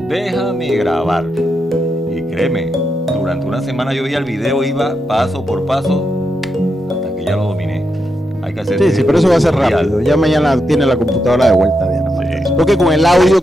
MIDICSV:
0, 0, Header, 1, 3, 480
1, 0, Start_track
1, 0, Tempo, 690449
1, 720, Time_signature, 3, 2, 24, 8
1, 3592, Tempo, 706714
1, 5992, Tempo, 684932
1, 9246, End_track
2, 0, Start_track
2, 0, Title_t, "Kalimba"
2, 0, Program_c, 0, 108
2, 0, Note_on_c, 0, 75, 85
2, 206, Note_off_c, 0, 75, 0
2, 227, Note_on_c, 0, 71, 71
2, 481, Note_on_c, 0, 68, 73
2, 482, Note_off_c, 0, 71, 0
2, 945, Note_off_c, 0, 68, 0
2, 953, Note_on_c, 0, 68, 76
2, 1192, Note_on_c, 0, 71, 78
2, 1200, Note_off_c, 0, 68, 0
2, 1655, Note_off_c, 0, 71, 0
2, 1663, Note_on_c, 0, 71, 77
2, 1773, Note_off_c, 0, 71, 0
2, 1904, Note_on_c, 0, 73, 78
2, 2015, Note_off_c, 0, 73, 0
2, 2142, Note_on_c, 0, 75, 91
2, 3081, Note_off_c, 0, 75, 0
2, 3094, Note_on_c, 0, 73, 81
2, 3206, Note_off_c, 0, 73, 0
2, 3333, Note_on_c, 0, 70, 72
2, 3798, Note_off_c, 0, 70, 0
2, 3806, Note_on_c, 0, 70, 75
2, 4053, Note_on_c, 0, 73, 77
2, 4062, Note_off_c, 0, 70, 0
2, 4514, Note_off_c, 0, 73, 0
2, 4527, Note_on_c, 0, 70, 69
2, 4771, Note_on_c, 0, 73, 66
2, 4787, Note_off_c, 0, 70, 0
2, 4884, Note_off_c, 0, 73, 0
2, 5021, Note_on_c, 0, 75, 91
2, 5975, Note_on_c, 0, 71, 80
2, 6016, Note_off_c, 0, 75, 0
2, 6213, Note_on_c, 0, 68, 78
2, 6234, Note_off_c, 0, 71, 0
2, 6693, Note_off_c, 0, 68, 0
2, 6701, Note_on_c, 0, 68, 74
2, 6943, Note_on_c, 0, 71, 84
2, 6954, Note_off_c, 0, 68, 0
2, 7412, Note_off_c, 0, 71, 0
2, 7420, Note_on_c, 0, 71, 85
2, 7529, Note_off_c, 0, 71, 0
2, 7662, Note_on_c, 0, 73, 79
2, 7885, Note_off_c, 0, 73, 0
2, 7899, Note_on_c, 0, 76, 100
2, 8599, Note_off_c, 0, 76, 0
2, 8622, Note_on_c, 0, 73, 86
2, 8849, Note_off_c, 0, 73, 0
2, 8864, Note_on_c, 0, 73, 84
2, 9091, Note_off_c, 0, 73, 0
2, 9102, Note_on_c, 0, 71, 83
2, 9246, Note_off_c, 0, 71, 0
2, 9246, End_track
3, 0, Start_track
3, 0, Title_t, "Nylon-string guitar"
3, 0, Program_c, 1, 24
3, 0, Note_on_c, 1, 47, 56
3, 0, Note_on_c, 1, 54, 47
3, 0, Note_on_c, 1, 59, 48
3, 0, Note_on_c, 1, 66, 50
3, 237, Note_off_c, 1, 59, 0
3, 245, Note_on_c, 1, 59, 47
3, 455, Note_off_c, 1, 54, 0
3, 483, Note_on_c, 1, 63, 47
3, 691, Note_off_c, 1, 47, 0
3, 702, Note_off_c, 1, 66, 0
3, 710, Note_off_c, 1, 59, 0
3, 715, Note_off_c, 1, 63, 0
3, 724, Note_on_c, 1, 52, 63
3, 958, Note_on_c, 1, 59, 51
3, 1193, Note_off_c, 1, 52, 0
3, 1201, Note_on_c, 1, 52, 52
3, 1429, Note_off_c, 1, 59, 0
3, 1438, Note_on_c, 1, 59, 55
3, 1673, Note_off_c, 1, 52, 0
3, 1682, Note_on_c, 1, 52, 52
3, 1909, Note_off_c, 1, 59, 0
3, 1917, Note_on_c, 1, 59, 55
3, 2144, Note_off_c, 1, 52, 0
3, 2148, Note_off_c, 1, 59, 0
3, 2153, Note_on_c, 1, 49, 65
3, 2403, Note_on_c, 1, 56, 49
3, 2638, Note_on_c, 1, 59, 53
3, 2886, Note_on_c, 1, 68, 53
3, 3108, Note_off_c, 1, 59, 0
3, 3116, Note_on_c, 1, 59, 50
3, 3329, Note_off_c, 1, 56, 0
3, 3351, Note_off_c, 1, 68, 0
3, 3354, Note_on_c, 1, 65, 50
3, 3564, Note_off_c, 1, 49, 0
3, 3579, Note_off_c, 1, 59, 0
3, 3586, Note_off_c, 1, 65, 0
3, 3592, Note_on_c, 1, 42, 59
3, 3827, Note_on_c, 1, 49, 47
3, 4062, Note_on_c, 1, 54, 50
3, 4303, Note_on_c, 1, 61, 50
3, 4541, Note_off_c, 1, 54, 0
3, 4550, Note_on_c, 1, 54, 44
3, 4761, Note_off_c, 1, 49, 0
3, 4783, Note_on_c, 1, 58, 45
3, 5004, Note_off_c, 1, 42, 0
3, 5008, Note_off_c, 1, 61, 0
3, 5018, Note_off_c, 1, 54, 0
3, 5021, Note_off_c, 1, 58, 0
3, 5023, Note_on_c, 1, 44, 57
3, 5265, Note_on_c, 1, 51, 46
3, 5507, Note_on_c, 1, 59, 48
3, 5750, Note_on_c, 1, 63, 50
3, 5979, Note_off_c, 1, 59, 0
3, 5987, Note_on_c, 1, 59, 44
3, 6203, Note_off_c, 1, 51, 0
3, 6226, Note_off_c, 1, 63, 0
3, 6234, Note_on_c, 1, 63, 49
3, 6444, Note_off_c, 1, 44, 0
3, 6460, Note_off_c, 1, 59, 0
3, 6469, Note_off_c, 1, 63, 0
3, 6481, Note_on_c, 1, 40, 60
3, 6722, Note_on_c, 1, 47, 47
3, 6965, Note_on_c, 1, 52, 50
3, 7199, Note_on_c, 1, 59, 54
3, 7427, Note_off_c, 1, 52, 0
3, 7435, Note_on_c, 1, 52, 47
3, 7639, Note_off_c, 1, 47, 0
3, 7673, Note_on_c, 1, 56, 51
3, 7877, Note_off_c, 1, 40, 0
3, 7886, Note_off_c, 1, 59, 0
3, 7893, Note_off_c, 1, 52, 0
3, 7900, Note_off_c, 1, 56, 0
3, 7906, Note_on_c, 1, 40, 63
3, 8159, Note_on_c, 1, 49, 52
3, 8392, Note_on_c, 1, 52, 49
3, 8640, Note_on_c, 1, 61, 54
3, 8864, Note_off_c, 1, 52, 0
3, 8872, Note_on_c, 1, 52, 46
3, 9090, Note_off_c, 1, 49, 0
3, 9118, Note_on_c, 1, 56, 49
3, 9246, Note_off_c, 1, 40, 0
3, 9246, Note_off_c, 1, 52, 0
3, 9246, Note_off_c, 1, 56, 0
3, 9246, Note_off_c, 1, 61, 0
3, 9246, End_track
0, 0, End_of_file